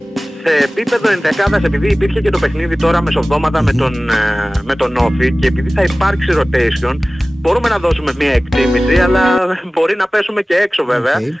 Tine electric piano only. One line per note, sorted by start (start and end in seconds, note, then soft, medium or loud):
0.00 0.99 G3 soft
0.00 0.99 A3 soft
0.00 0.99 C4 soft
0.00 1.00 D4 soft
0.00 0.99 G4 medium
1.47 2.79 E3 soft
1.47 2.79 A3 soft
1.47 2.79 C#4 soft
1.47 2.79 D4 medium
2.80 3.20 E3 soft
2.80 3.20 A3 soft
2.80 3.20 C#4 soft
2.80 3.20 D4 soft
5.00 6.28 E3 soft
5.00 6.29 F#3 soft
5.00 6.29 B3 soft
5.00 6.29 D#4 soft
8.52 9.11 B3 loud
8.52 9.11 C#4 loud
8.52 9.12 F#4 loud
8.52 9.12 B4 loud
9.24 9.38 B3 medium
9.24 9.38 C#4 medium
9.24 9.38 F#4 medium
9.24 9.38 B4 medium